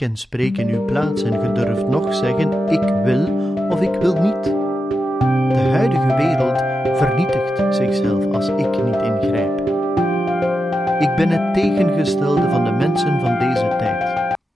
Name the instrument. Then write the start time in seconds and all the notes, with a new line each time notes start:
handpan
0.43 G3
0.58 D5
0.73 A#4
0.88 A4
1.03 D4
1.17 G4
1.32 E5
1.48 G3
1.62 D5
1.78 G4
1.92 G4
2.07 E5
2.23 A#4
2.37 G3
2.52 D5
2.67 E5
2.82 G3 D5
3.12 G4
3.27 D4
3.57 E5
3.72 A#4
3.86 C5
4.01 G4
4.16 E5
4.46 D4 G4
4.91 G4
5.21 C3 C4 G5
5.50 C5
5.65 G4
5.96 G5
6.10 E5
6.25 F5
6.40 C5
6.55 G5
6.85 G4 C5
7.00 G5
7.29 C5
7.59 G3 D5
7.88 G4
8.04 D4
8.34 E5
8.49 A#4
8.64 C5
8.79 G4
8.94 E5
9.23 D4 G4
9.37 D5
9.67 G4
9.97 F3 F4 G5
10.28 F5
10.42 C5
10.73 G5
10.87 G5
11.02 G5
11.17 G3
11.33 E5
11.63 D4 G4
11.77 D5
12.07 G4
12.37 F3 F4 G5
12.52 F5
12.81 F4
12.96 G5
13.26 F5
13.41 G5
13.56 C5
13.71 G5
13.86 G5
14.01 F5
14.17 G5
14.31 G5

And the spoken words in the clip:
en spreek in uw plaats en ge durft nog zeggen, ik wil of ik wil niet. De huidige wereld vernietigt zichzelf als ik niet ingrijp. Ik ben het tegengestelde van de mensen van deze tijd,